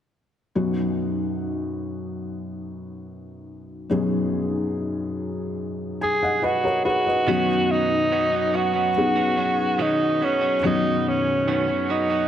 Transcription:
0.55 felt piano B1 F#2 B3 C#4 D#4 F#4
3.90 felt piano B1 F#2 B3 C#4 D#4 G#4
6.01 alto saxophone G#4, felt piano G#5
6.23 felt piano D#5 F#5
6.42 alto saxophone F#4, felt piano B4 D#5
6.64 felt piano A#4 C#5
6.85 alto saxophone F#4, felt piano G#4 B4
7.07 felt piano B4 D#5
7.27 felt piano B1 F#2 B3 C#4 D#4 F#4, clean electric guitar B2 D#3 F#3 B3 C#4 F#4
7.71 alto saxophone D#4
8.11 clean electric guitar B2 D#3 F#3 B3 C#4 F#4
8.32 clean electric guitar F#3 B3 C#4 F#4
8.52 clean electric guitar F#3 B3 C#4 F#4, alto saxophone F#4
8.73 clean electric guitar F#3 B3 C#4 F#4
8.97 felt piano B3 C#4 D#4 G#4
9.16 clean electric guitar F#3 B3 C#4 F#4
9.36 clean electric guitar F#3 B3 C#4 F#4
9.78 clean electric guitar B2 D#3 F#3 B3 C#4 F#4, alto saxophone D#4
10.20 clean electric guitar F#3 B3 C#4 F#4
10.24 alto saxophone C#4
10.41 clean electric guitar F#3 B3 C#4 F#4
10.62 felt piano B1 F#2 B3 C#4 D#4 F#4, clean electric guitar B2 D#3 F#3 B3 C#4 F#4, alto saxophone D#4
11.08 alto saxophone C#4
11.47 clean electric guitar B2 D#3 F#3 B3 C#4 F#4, alto saxophone C#4
11.67 clean electric guitar F#3 B3 C#4 F#4
11.89 clean electric guitar F#3 B3 C#4 F#4, alto saxophone D#4
12.10 clean electric guitar F#3 B3 C#4 F#4

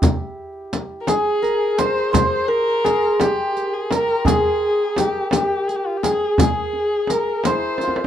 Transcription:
Already playing: santur E4 G4
0.02 riq, tombak dum, frame drum
0.73 riq, tombak tek, frame drum
1.01 kamancheh A#4
1.07 kamancheh G#4, santur G#4, riq, tombak tek, frame drum
1.42 santur A#4, riq
1.78 santur C5, kamancheh C5, riq, tombak tek, frame drum
2.13 santur C5, kamancheh C5, riq, frame drum, tombak dum
2.48 santur A#4, kamancheh A#4
2.84 santur G#4, riq, tombak tek, frame drum
3.20 santur G4, kamancheh G4, riq, tombak tek, frame drum
3.57 riq
3.73 kamancheh G#4
3.91 santur A#4, kamancheh A#4, riq, tombak tek, frame drum
4.25 santur G#4, kamancheh G#4, riq, tombak dum, frame drum
4.96 santur G4, kamancheh G4, riq, tombak tek, frame drum
5.31 santur G4, kamancheh G4, riq, tombak tek, frame drum
5.68 kamancheh G#4, riq
5.76 kamancheh G4
5.87 kamancheh F4
5.97 kamancheh G4
6.03 santur G#4, kamancheh G#4, riq, frame drum
6.38 santur G#4, kamancheh G#4, riq, tombak dum, frame drum
6.73 tombak ka
7.07 santur A#4, kamancheh A#4, riq, tombak tek, frame drum
7.44 santur E4 C5, kamancheh C5, riq, tombak tek, frame drum
7.78 riq, tombak tek
7.83 santur F4
7.88 tombak ka
7.96 tombak tek

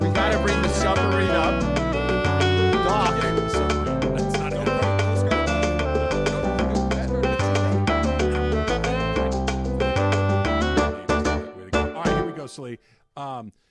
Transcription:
Already playing: fm bass G2
0.00 grand piano G3 G4 B4, high conga, maracas
0.15 fm bass C#2, tenor saxophone E4, high conga, high timbale, maracas
0.32 grand piano E3 E4 E5, tenor saxophone C4, high conga, maracas
0.48 grand piano E3 E4 E5, tenor saxophone C#4, high conga, high timbale, maracas
0.64 grand piano G3 G4 B4, tenor saxophone D4, high conga, high timbale, maracas
0.80 tenor saxophone E4, high conga, maracas
0.96 fm bass F#2, grand piano A#3 A#4 C#5, tenor saxophone C#4, high timbale, maracas
1.12 tenor saxophone C#4, high timbale, maracas
1.27 fm bass C#2, grand piano E3 E4 E5, high conga, maracas
1.44 fm bass B1, high conga, high timbale, maracas
1.60 grand piano D3 D4 D5, tenor saxophone D4, high conga, maracas
1.76 tenor saxophone E4, high bongo, high conga, high timbale, maracas
1.92 grand piano F#3 F#4 A4, tenor saxophone D4, high conga, maracas
2.09 grand piano F#3 F#4 A4, high bongo, high conga, high timbale, maracas
2.24 fm bass F#2, grand piano D3 D4 D5, high bongo, high conga, high timbale, maracas
2.40 tenor saxophone F#4, high bongo, high conga, high timbale, maracas
2.56 grand piano F#3 F#4 A4, high bongo, high conga, maracas
2.72 fm bass A1, tenor saxophone G4, high bongo, low bongo, high conga, high timbale, maracas
2.89 grand piano C3 C4 C5, tenor saxophone A4, high bongo, high conga, maracas
3.06 grand piano C3 C4 C5, high bongo, high timbale, maracas
3.21 grand piano E3 E4 G4, high conga, high timbale, maracas
3.37 high bongo, high conga, maracas
3.53 fm bass D2, grand piano F#3 F#4 A4, high bongo, high conga, high timbale, maracas
3.70 high bongo, high conga, high timbale, maracas
3.85 fm bass A1, grand piano C3 C4 C5, high bongo, high conga, maracas
4.01 fm bass G1, high bongo, low bongo, high conga, high timbale, low timbale, maracas
4.18 grand piano G3 G4 G5, high bongo, high conga, maracas
4.34 high bongo, high conga, high timbale, maracas
4.50 grand piano B3 B4 D5, high conga, maracas
4.66 grand piano B3 B4 D5, tenor saxophone C4, high bongo, high conga, high timbale, maracas
4.82 fm bass G2, grand piano G3 G4 G5, tenor saxophone D4, high bongo, high timbale, maracas
4.99 high bongo, high conga, high timbale, maracas
5.15 grand piano B3 B4 D5, high bongo, high conga, maracas
5.30 fm bass D2, tenor saxophone E4, high bongo, low bongo, high conga, high timbale, low timbale, maracas
5.47 grand piano F3 F4 F5, tenor saxophone D4, high bongo, high conga, maracas
5.63 grand piano F3 F4 F5, high bongo, high conga, high timbale, maracas
5.79 grand piano A3 A4 C5, high timbale, maracas
5.85 tenor saxophone C4
5.95 high bongo, high conga, maracas
6.10 fm bass G1, grand piano B3 B4 D5, tenor saxophone D4, high bongo, high conga, high timbale, maracas
6.26 high bongo, high conga, high timbale, maracas
6.42 fm bass B1, grand piano G3 G4 G5, high bongo, high conga, maracas
6.58 fm bass C2, low bongo, high conga, high timbale, low timbale, maracas
6.75 grand piano G3 G4 G5, low bongo, high conga, maracas
6.91 high bongo, high conga, high timbale, maracas
7.07 grand piano B3 B4, high conga, maracas
7.23 tenor saxophone C4, grand piano G4 G5, high bongo, high conga, high timbale, maracas
7.39 fm bass G2, grand piano B3 B4, tenor saxophone D4, high bongo, high conga, high timbale, maracas
7.55 high bongo, high conga, high timbale, maracas
7.71 grand piano G3 G4, high bongo, maracas
7.87 fm bass D2, tenor saxophone E4, high bongo, low bongo, high conga, high timbale, low timbale, maracas
8.03 grand piano C4 C5, tenor saxophone C4, high bongo, high conga, maracas
8.19 grand piano F#3 F#4, tenor saxophone B3, high bongo, high conga, high timbale, maracas
8.35 high conga, high timbale, maracas
8.52 grand piano A3 A4, tenor saxophone A3, high bongo, high conga, maracas
8.68 fm bass A1, tenor saxophone B3, high bongo, high timbale, maracas
8.84 grand piano C4 C5, tenor saxophone C4, high bongo, high conga, high timbale, maracas
9.00 grand piano A3 A4, high bongo, high conga, maracas
9.16 fm bass C2, high bongo, low bongo, high conga, high timbale, maracas
9.32 grand piano G4 G5, high bongo, maracas
9.48 high bongo, high conga, high timbale, maracas
9.64 grand piano B3 B4, high conga, maracas
9.80 tenor saxophone C4, grand piano G4 G5, high bongo, high conga, high timbale, maracas
9.96 fm bass G2, grand piano B3 B4, tenor saxophone D4, high bongo, high conga, high timbale, maracas
10.12 high bongo, high conga, high timbale, maracas
10.29 grand piano G3 G4, high bongo, high conga, maracas
10.44 fm bass D2, tenor saxophone E4, high bongo, low bongo, high conga, high timbale, maracas
10.61 grand piano C4 C5, tenor saxophone F#4, high bongo, high conga, maracas
10.76 fm bass D2, grand piano D4 F#4 A4, tenor saxophone D4, low bongo, high conga, high timbale, maracas
11.08 fm bass D2, grand piano D4 F#4 A4, tenor saxophone D4, low bongo, high conga, high timbale, maracas
11.25 fm bass D2, grand piano D4 F#4 A4, tenor saxophone D4, low bongo, high conga, high timbale, maracas
11.72 fm bass D2, grand piano D4 F#4 A4, tenor saxophone D4, low bongo, high conga, high timbale, maracas
12.05 fm bass G1, grand piano G3 D4 E4 F#4 G4 A4, tenor saxophone G4, low bongo, low conga, low timbale, maracas

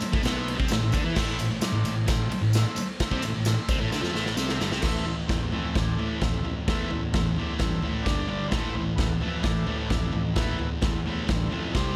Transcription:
Already playing: transistor combo organ A4 C5 E5
0.01 muted distorted electric guitar stroke, muted picked electric bass stroke, ride, tambourine
0.12 picked electric bass A1, distorted electric guitar A2 A3, kick
0.23 picked electric bass B1, distorted electric guitar B2 B3, transistor combo organ A4 E5 C6, snare, ride, tambourine
0.48 ride
0.57 picked electric bass C2, distorted electric guitar C3 C4, kick
0.68 picked electric bass A1, distorted electric guitar A2, transistor combo organ A4 C5 E5, snare, ride, tambourine
0.81 picked electric bass A1, distorted electric guitar A2
0.92 picked electric bass D2, distorted electric guitar D3 D4, kick, ride, tambourine
1.04 picked electric bass E2, distorted electric guitar E3 E4
1.14 picked electric bass A1, distorted electric guitar A2 A3, transistor combo organ A4 C5 E5, kick, snare, tambourine, crash
1.39 picked electric bass A1, distorted electric guitar A2, ride, tambourine
1.50 picked electric bass A1, distorted electric guitar A2
1.59 transistor combo organ A4 C5 D5, muted distorted electric guitar stroke, muted picked electric bass stroke, snare, ride, tambourine
1.73 picked electric bass A1, distorted electric guitar A2
1.84 picked electric bass A1, distorted electric guitar A2, ride, tambourine
2.07 picked electric bass A1, distorted electric guitar A2, transistor combo organ A4 C5 G5, kick, snare, ride, tambourine
2.29 muted distorted electric guitar stroke, muted picked electric bass stroke, ride, tambourine
2.42 picked electric bass A1, distorted electric guitar A2
2.53 transistor combo organ A4 C5 E5, snare, ride, tambourine
2.76 muted distorted electric guitar stroke, muted picked electric bass stroke, ride, tambourine
3.00 transistor combo organ A4 C5 E5, kick, snare, ride, tambourine
3.11 picked electric bass C2, distorted electric guitar C3 C4, kick
3.22 picked electric bass A1, distorted electric guitar A2, ride, tambourine
3.34 picked electric bass A1, distorted electric guitar A2
3.45 transistor combo organ A4 C5 E5, snare, ride, tambourine
3.69 picked electric bass C2, distorted electric guitar C3 C4, kick, ride, tambourine
3.80 picked electric bass A1, distorted electric guitar A2 A3
3.90 picked electric bass D2, distorted electric guitar D3 D4, transistor combo organ A4 C5 E5, snare, tambourine
4.01 picked electric bass F2, distorted electric guitar F3 F4, snare
4.13 picked electric bass A1, distorted electric guitar A2 A3, snare, tambourine
4.26 snare
4.37 picked electric bass C2, distorted electric guitar C3 C4, transistor combo organ A4 C5 E5, snare, tambourine
4.49 snare
4.59 picked electric bass G1, distorted electric guitar G2 G3, snare, tambourine
4.71 picked electric bass C2, distorted electric guitar C3 C4, snare
4.80 picked electric bass A1, distorted electric guitar A2 E3 A3, transistor combo organ A4 C5 E5, kick, snare, floor tom, crash
5.06 distorted electric guitar A2 E3, floor tom
5.27 picked electric bass E2, distorted electric guitar A2 E3, transistor combo organ A4 C5 G5, kick, snare, floor tom
5.51 picked electric bass F2, distorted electric guitar A2 E3 A3, transistor combo organ A4 C5 E5, floor tom
5.73 distorted electric guitar A2 E3, picked electric bass A2, transistor combo organ A4 C5 D5, kick, snare, floor tom
5.97 distorted electric guitar A2 E3 A3, floor tom
6.18 picked electric bass F2, distorted electric guitar A2 E3, transistor combo organ A4 C5 E5, kick, snare, floor tom
6.43 distorted electric guitar A2 E3, floor tom
6.67 picked electric bass E2, distorted electric guitar A2 E3 A3, transistor combo organ A4 C5 E5, kick, snare, floor tom
6.91 distorted electric guitar A2 E3, floor tom
7.12 picked electric bass E2, distorted electric guitar A2 E3, transistor combo organ A4 C5 E5, kick, snare, floor tom
7.36 distorted electric guitar A2 E3 A3, transistor combo organ A4 C5 D5, floor tom
7.59 picked electric bass G2, distorted electric guitar A2 E3, transistor combo organ A4 C5 E5, kick, snare, floor tom
7.82 picked electric bass A1, distorted electric guitar A2 E3 A3, floor tom
8.02 picked electric bass G1, distorted electric guitar G2 D3, transistor combo organ D4 G4 D5, kick, floor tom
8.07 distorted electric guitar G3, snare
8.27 picked electric bass G1, distorted electric guitar G2 D3 G3, transistor combo organ D4 G4 D5, floor tom
8.48 picked electric bass A1, distorted electric guitar A2, transistor combo organ E4 A4 C5, floor tom
8.52 distorted electric guitar E3 A3, kick, snare
8.75 distorted electric guitar A2 E3, floor tom
8.95 picked electric bass E2, distorted electric guitar A2 E3, transistor combo organ E4 A4 B4, kick, snare, floor tom
9.20 picked electric bass F2, distorted electric guitar A2 E3 A3, transistor combo organ E4 A4 B4, floor tom
9.41 picked electric bass A2, distorted electric guitar A2, transistor combo organ E4 A4 D5, kick, snare, floor tom
9.45 distorted electric guitar E3
9.66 distorted electric guitar A2 E3 A3, floor tom
9.86 transistor combo organ E4 A4 D5
9.90 picked electric bass F2, distorted electric guitar A2 E3, kick, snare, floor tom
10.12 distorted electric guitar A2 E3, floor tom
10.34 picked electric bass E2, distorted electric guitar A2 E3 A3, transistor combo organ E4 A4 B4, kick, snare, floor tom
10.58 distorted electric guitar A2 E3, floor tom
10.82 picked electric bass E2, distorted electric guitar A2 E3, transistor combo organ E4 A4 C5, kick, snare, floor tom
11.06 distorted electric guitar A2 E3 A3, transistor combo organ E4 A4 C5, floor tom
11.27 picked electric bass G2, distorted electric guitar A2 E3, transistor combo organ E4 A4, kick, snare, floor tom
11.32 transistor combo organ C5
11.50 picked electric bass F2, distorted electric guitar A2 E3 A3, floor tom
11.74 picked electric bass C2, distorted electric guitar C3 G3 C4, transistor combo organ C4 G4 C5 C6, kick, snare, floor tom

